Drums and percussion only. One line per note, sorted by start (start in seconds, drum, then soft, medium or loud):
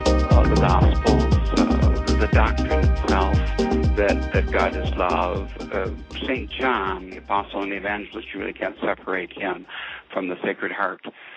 0.06 closed hi-hat medium
0.06 shekere medium
0.18 shekere soft
0.31 kick loud
0.31 shekere medium
0.44 low conga medium
0.44 shekere soft
0.56 closed hi-hat medium
0.56 high tom medium
0.56 shekere medium
0.69 low conga medium
0.69 shekere soft
0.81 kick loud
0.81 shekere soft
0.94 shekere soft
1.07 closed hi-hat medium
1.07 high tom medium
1.07 shekere medium
1.19 shekere soft
1.32 kick loud
1.32 shekere medium
1.45 shekere soft
1.57 closed hi-hat medium
1.57 shekere medium
1.70 shekere soft
1.82 kick loud
1.82 shekere medium
1.95 shekere soft
2.07 closed hi-hat medium
2.07 shekere medium
2.20 shekere soft
2.33 kick loud
2.33 shekere soft
2.47 shekere soft
2.57 closed hi-hat medium
2.57 shekere medium
2.70 shekere soft
2.83 kick medium
2.83 shekere soft
2.96 shekere soft
3.08 closed hi-hat medium
3.08 shekere medium
3.21 shekere soft
3.34 kick loud
3.34 shekere soft
3.46 shekere soft
3.59 closed hi-hat medium
3.59 shekere medium
3.71 shekere soft
3.83 kick medium
3.83 shekere soft
3.97 shekere soft
4.09 closed hi-hat medium
4.09 shekere medium
4.22 shekere soft
4.34 kick loud
4.34 shekere soft
4.48 shekere soft
4.59 closed hi-hat medium
4.59 shekere medium
4.72 shekere soft
4.85 kick medium
4.85 shekere soft
4.98 shekere soft
5.10 closed hi-hat medium
5.10 shekere medium
5.22 shekere soft
5.35 kick loud
5.35 shekere soft
5.48 shekere soft
5.60 closed hi-hat medium
5.60 shekere medium
5.73 shekere soft
5.86 kick medium
5.86 shekere soft
5.98 shekere soft
6.11 closed hi-hat medium
6.11 shekere medium
6.24 shekere soft
6.36 kick loud
6.36 shekere soft
6.49 shekere soft
6.61 closed hi-hat medium
6.61 shekere medium
6.74 shekere soft
6.87 kick medium
6.87 shekere soft
6.99 shekere soft
7.12 closed hi-hat medium
7.12 shekere medium
7.25 shekere soft
7.37 kick loud
7.37 shekere soft
7.50 shekere soft
7.62 closed hi-hat medium
7.62 shekere medium
7.74 shekere soft
7.87 kick medium
7.87 shekere soft
8.00 shekere soft
8.12 closed hi-hat medium
8.12 shekere medium
8.25 shekere soft
8.38 kick loud
8.38 shekere soft
8.50 shekere soft
8.63 closed hi-hat medium
8.63 shekere medium
8.76 shekere soft
8.88 kick medium
8.88 shekere soft
9.02 shekere soft
9.13 closed hi-hat medium
9.13 shekere medium
9.26 shekere soft
9.39 kick loud
9.39 shekere soft
9.51 shekere soft
9.64 closed hi-hat medium
9.64 shekere medium
9.77 shekere soft
9.89 kick medium
9.89 shekere soft
10.02 shekere soft
10.13 closed hi-hat medium
10.13 shekere medium
10.26 shekere soft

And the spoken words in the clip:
uh, the Gospels, the, the doctrine itself that that God is love. Uh, Saint John, the apostle and the evangelist, you really can't separate him from the Sacred Heart